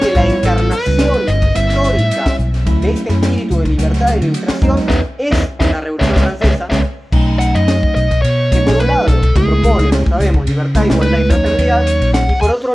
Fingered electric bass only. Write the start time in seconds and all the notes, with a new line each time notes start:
0.02 muted fingered electric bass stroke
0.15 A1
0.43 A1
0.87 C#2
1.28 G1
1.56 G1
1.98 A2
2.26 muted fingered electric bass stroke
2.39 B1
2.67 D2
3.09 F#2
3.51 C#2
3.79 C#2
4.22 D3
4.49 muted fingered electric bass stroke
4.62 E2
4.90 E2
5.33 E2
5.61 E2
6.01 C#2
6.16 C#2
6.44 C#2
6.71 C#2
7.12 B1
7.56 F#2
7.83 muted fingered electric bass stroke
7.96 B1
8.24 B2
8.67 B1
9.08 B1
9.36 C#2
9.78 C#2
10.20 C#2
10.48 C#3
10.90 C#2
11.31 D#2
11.58 D#2
12.01 A#1
12.29 muted fingered electric bass stroke
12.42 D#2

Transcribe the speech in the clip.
que la encarnación histórica de este espíritu de libertad y la ilustración es la Revolución Francesa, que por un lado propone, como sabemos, libertad, igualdad y fraternidad, y por otro